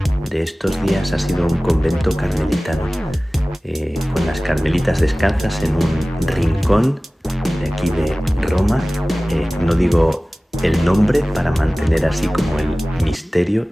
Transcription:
<<
  \new Staff \with { instrumentName = "Wobble bass" } { \clef bass \time 4/4 \key c \dorian \tempo 4 = 146 g,,8 r4 f,,8 g,,4. f,,8~ | f,,8 d,8 g,,4 r8 g,,4 r8 | g,,8 r4 f,,8 g,,4. f,,8~ | f,,8 d,8 g,,4 f,,4. g,8 |
g,,8 r4 f,,8 g,,4. f,,8~ | f,,8 d,8 g,,4 a,,4 g,,8 f,,16 d,16 | g,,8 r4 f,,8 g,,4. f,,8~ | f,,8 d,8 g,,4 f,,4. g,8 | }
  \new DrumStaff \with { instrumentName = "Drums" } \drummode { \time 4/4 <hh bd>8 hh8 hh8 hh32 hh16. <hh sn>8 hh8 hh8 hh8 | <hh bd>8 hh16 bd16 hh8 hh32 hh16. <hh sn>8 hh8 hh8 <hh bd>8 | <hh bd>8 hh8 hh8 hh32 hh16. <hh sn>8 hh8 hh8 hh8 | <hh bd>8 hh16 bd16 hh8 hh32 hh16. <hh sn>8 hh8 hh8 <hh bd>8 |
<hh bd>8 hh8 hh8 hh32 hh16. <hh sn>8 hh8 hh8 hh8 | <hh bd>8 hh16 <hh bd>16 hh16 sn16 hh32 hh16. <hh sn>8 hh8 hh8 <hh bd>8 | <hh bd>8 hh8 hh8 hh32 hh16. <hh sn>8 hh8 hh8 hh8 | <hh bd>8 hh16 bd16 hh8 hh32 hh16. <hh sn>8 hh8 hh8 <hh bd>8 | }
>>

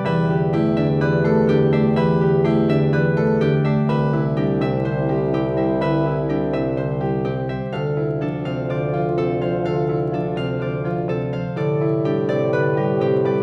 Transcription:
<<
  \new Staff \with { instrumentName = "Harp" } { \time 4/4 \key d \dorian \tempo 4 = 125 <g' b' d'' e''>4 g'8 e''8 b'4 g'8 e''8 | e''4 g'8 e''8 b'4 g'8 e''8 | e''4 g'8 e''8 c''4 g'8 e''8 | e''4 g'8 e''8 c''4 g'8 e''8 |
f''4 a'8 f''8 d''4 a'8 f''8 | f''4 a'8 f''8 d''4 a'8 f''8 | d''4 g'8 d''8 b'4 g'8 d''8 | }
  \new Staff \with { instrumentName = "French horn" } { \time 4/4 \key d \dorian g'1~ | g'2.~ g'8 r8 | e'1~ | e'2.~ e'8 r8 |
f'1~ | f'2.~ f'8 r8 | g'1 | }
  \new Staff \with { instrumentName = "Grand piano" } { \time 4/4 \key d \dorian b'8 g'8 e'8 d'8 d''8 a'8 d'8 d''8 | b'8 g'8 e'8 d'8 d''8 a'8 d'8 d''8 | b'8 e'8 d'8 c'8 c''8 g'8 c'8 c''8 | b'8 e'8 d'8 c'8 c''8 g'8 c'8 c''8 |
a'8 e'8 d'8 c'8 c''8 f'8 c'8 c''8 | a'8 e'8 d'8 c'8 c''8 f'8 c'8 c''8 | a'8 e'8 d'8 c'8 b'8 g'8 c'8 b'8 | }
  \new Staff \with { instrumentName = "Marimba" } { \clef bass \time 4/4 \key d \dorian e8 d8 a8 d8 e8 a8 d8 a8 | e8 d8 a8 d8 e8 a8 d8 a8 | d8 c8 g8 c8 d8 g8 c8 g8 | d8 c8 g8 c8 d8 g8 c8 g8 |
d8 c8 f8 c8 d8 f8 c8 f8 | d8 c8 f8 c8 d8 f8 c8 f8 | d8 c8 g8 c8 d8 g8 c8 g8 | }
  \new Staff \with { instrumentName = "Bassoon" } { \clef bass \time 4/4 \key d \dorian e,1~ | e,1 | c,1~ | c,1 |
d,1~ | d,1 | a,1 | }
>>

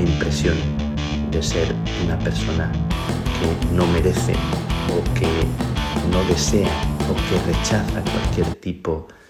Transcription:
<<
  \new Staff \with { instrumentName = "Distorted electric guitar" } { \clef bass \time 4/4 \key d \lydian \tempo 4 = 168 <d a d'>8 <d a>8 <d a d'>8 <d a>8 <d a>8 <d a d'>8 <d a>8 <d a>8 | <a, e a>8 <a, e>8 <a, e a>8 <a, e>8 <a, e>8 <a, e a>8 <a, e>8 <a, e>8 | <e, b, e>8 <e, b,>8 <e, b, e>8 <e, b,>8 <e, b,>8 <e, b, e>8 <e, b,>8 <e, b,>8 | <e, b, e>8 <e, b,>8 <e, b, e>8 <e, b,>8 <e, b,>8 <e, b, e>8 <e, b,>8 <e, b,>8 |
<d a d'>8 <d a>8 <d a d'>8 <d a>8 <d a>8 <d a d'>8 <d a>8 <d a>8 | <a, e a>8 <a, e>8 <a, e a>8 <a, e>8 <a, e>8 <a, e a>8 <a, e>8 <a, e>8 | }
  \new Staff \with { instrumentName = "Overdriven electric guitar" } { \clef bass \time 4/4 \key d \lydian r1 | r1 | <e, b, e>8 <e, b,>8 <e, b, e>8 <e, b,>8 <e, b,>8 <e, b, e>8 <e, b,>8 <e, b,>8 | <e, b, e>8 <e, b,>8 <e, b, e>8 <e, b,>8 <e, b,>8 <e, b, e>8 <e, b,>8 <e, b,>8 |
<d a d'>8 <d a>8 <d a d'>8 <d a>8 <d a>8 <d a d'>8 <d a>8 <d a>8 | <a, e a>8 <a, e>8 <a, e a>8 <a, e>8 <a, e>8 <a, e a>8 <a, e>8 <a, e>8 | }
  \new Staff \with { instrumentName = "Fretless electric bass" } { \clef bass \time 4/4 \key d \lydian d,8 d,8 d,8 d,8 d,8 d,8 d,8 d,8 | a,,4 a,,8 a,,8 a,,8 a,,8 e,,8 d,8 | e,,8 e,,8 e,,8 e,,8 e,,8 e,,8 e,,8 e,,8 | d,4 e,,8 e,,8 e,,8 e,,8 b,,8 cis,8 |
d,8 d,8 d,8 d,8 d,8 d,8 d,8 d,8 | a,,4 a,,8 a,,8 a,,8 a,,8 e,,8 dis,8 | }
  \new DrumStaff \with { instrumentName = "Drums" } \drummode { \time 4/4 r4 r4 r4 r4 | r4 r4 r4 r4 | <hho bd>8 sn8 <hho bd>8 sn8 <hho bd>8 sn8 <hho bd>8 sn8 | <hho bd>8 sn8 <hho bd>8 sn8 <hho bd>8 sn8 <hho bd>8 sn8 |
<hho bd>8 sn8 <hho bd>8 sn8 <hho bd>8 sn8 <hho bd>8 sn8 | <hho bd>8 sn8 <hho bd>8 sn8 <hho bd>8 sn8 <bd sn>8 sn8 | }
>>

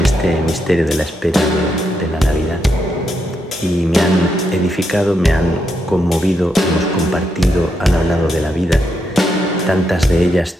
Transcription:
\new DrumStaff \with { instrumentName = "Drums" } \drummode { \time 6/8 \tempo 4. = 46 <hh bd>8 hh8 hh8 <hh sn>8 hh8 <hh bd>8 | <hh bd>8 hh8 hh8 <hh sn>8 hh8 hh8 | <hh bd>8 hh8 hh8 <hh sn>8 hh8 <hh bd>8 | <hh bd>8 hh8 <hh bd>8 <hh sn>8 hh8 <hh bd>8 | }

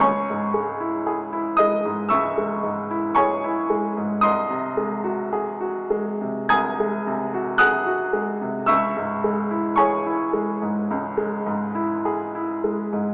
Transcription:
<<
  \new Staff \with { instrumentName = "Grand piano" } { \time 4/4 \key cis \minor \tempo 4 = 55 <cis'' gis'' cis'''>4. <dis'' dis'''>8 <e'' cis''' e'''>4 <cis'' gis'' cis'''>4 | <dis'' bis'' dis'''>2 <gis'' dis''' gis'''>4 <fis'' dis''' fis'''>4 | <e'' cis''' e'''>4 <cis'' gis'' cis'''>2 r4 | }
  \new Staff \with { instrumentName = "Grand piano" } { \clef bass \time 4/4 \key cis \minor cis,16 gis,16 gis16 e'16 gis'16 e'16 gis16 gis,16 cis,16 gis16 gis,16 e'16 gis'16 e'16 gis16 gis,16 | bis,,16 bis,16 gis16 fis'16 gis'16 fis'16 gis16 bis,16 bis,,16 gis16 bis,16 fis'16 gis'16 fis'16 gis16 bis,16 | cis,16 gis,16 gis16 e'16 gis'16 e'16 gis16 gis,16 cis,16 gis16 gis,16 e'16 gis'16 e'16 gis16 gis,16 | }
>>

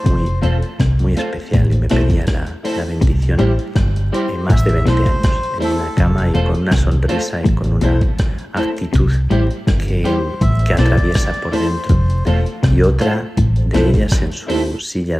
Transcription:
<<
  \new Staff \with { instrumentName = "Melodica" } { \time 4/4 \key a \minor \tempo 4 = 81 c''8 r2. r8 | r4. c''8 e''8 c''4 a'8~ | a'8 r2. r8 | r4. c''8 e''8 d''4 c''8~ |
c''8 r2. r8 | }
  \new Staff \with { instrumentName = "Grand piano" } { \time 4/4 \key a \minor r8 <f' a' c''>16 r8. <f' a' c''>16 r8 <a' c''>16 <e' a' c''>16 r8. <e' a' c''>16 r16 | r8 <e' g' c''>16 r8. <e' g' c''>16 r8 <a' c''>16 <e' a' c''>16 r8. <e' a' c''>16 r16 | r8 <f' a' c''>16 r8. <f' a' c''>16 r8 <a' c''>16 <e' a' c''>16 r8. <e' a' c''>16 r16 | r8 <e' g' c''>16 r8. <e' g' c''>16 r8 <a' c''>16 <e' a' c''>16 r8. <e' a' c''>16 r16 |
r8 <f' a' c''>16 r8. <f' a' c''>16 r8 <a' c''>16 <e' a' c''>16 r8. <e' a' c''>16 r16 | }
  \new Staff \with { instrumentName = "Clean electric guitar" } { \time 4/4 \key a \minor r8 <a c' f' a'>8 r8 <a c' f' a'>8 r8 <a c' e' a'>8 r8 <a c' e' a'>8 | r8 <g c' e' g'>8 r8 <g c' e' g'>8 r8 <a c' e' a'>8 r8 <a c' e' a'>8 | r8 <a c' f' a'>8 r8 <a c' f' a'>8 r8 <a c' e' a'>8 r8 <a c' e' a'>8 | r8 <g c' e' g'>8 r8 <g c' e' g'>8 r8 <a c' e' a'>8 r8 <a c' e' a'>8 |
r8 <a c' f' a'>8 r8 <a c' f' a'>8 r8 <a c' e' a'>8 r8 <a c' e' a'>8 | }
  \new Staff \with { instrumentName = "Clean electric guitar" } { \clef bass \time 4/4 \key a \minor f,8 e,16 r16 c8 r8 a,8 b,16 r4 r16 | c8 a,16 r16 g,8 r8 a,8 b,16 r4 r16 | f,8 e,16 r16 c8 r8 a,8 b,16 r4 r16 | c8 a,16 r16 g,8 r8 a,8 b,16 r4 r16 |
f,8 e,16 r16 c8 r8 a,8 b,16 r4 r16 | }
  \new Staff \with { instrumentName = "Fingered electric bass" } { \clef bass \time 4/4 \key a \minor f,,8 e,,16 r16 c,8 r8 a,,8 b,,16 r4 r16 | c,8 a,,16 r16 g,,8 r8 a,,8 b,,16 r4 r16 | f,,8 e,,16 r16 c,8 r8 a,,8 b,,16 r4 r16 | c,8 a,,16 r16 g,,8 r8 a,,8 b,,16 r4 r16 |
f,,8 e,,16 r16 c,8 r8 a,,8 b,,16 r4 r16 | }
  \new DrumStaff \with { instrumentName = "Drums" } \drummode { \time 4/4 <hh bd>16 hh16 hh16 hh16 <hh bd ss>16 hh16 hh8 <hh bd>16 hh16 <hh ss>16 <hh bd>16 <hh bd ss>16 hh16 hho8 | <hh bd>16 hh16 hh16 hh16 <hh bd ss>16 hh16 hh8 <hh bd>16 hh16 <hh ss>16 <hh bd>16 <hh bd ss>16 hh16 hho8 | <hh bd>16 hh16 hh16 hh16 <hh bd ss>16 hh16 hh16 hh16 <hh bd>16 hh16 hh16 <hh bd>16 <hh bd ss>16 hh16 hh16 hh16 | <hh bd>16 hh16 hh16 hh16 <hh bd ss>16 hh16 hh8 <hh bd>16 hh16 <hh ss>16 <hh bd>16 <hh bd ss>16 hh16 hho8 |
<hh bd>16 hh16 hh16 hh16 <hh bd ss>16 hh16 hh8 <hh bd>16 hh16 <hh ss>16 <hh bd>16 <hh bd ss>16 hh16 hho8 | }
>>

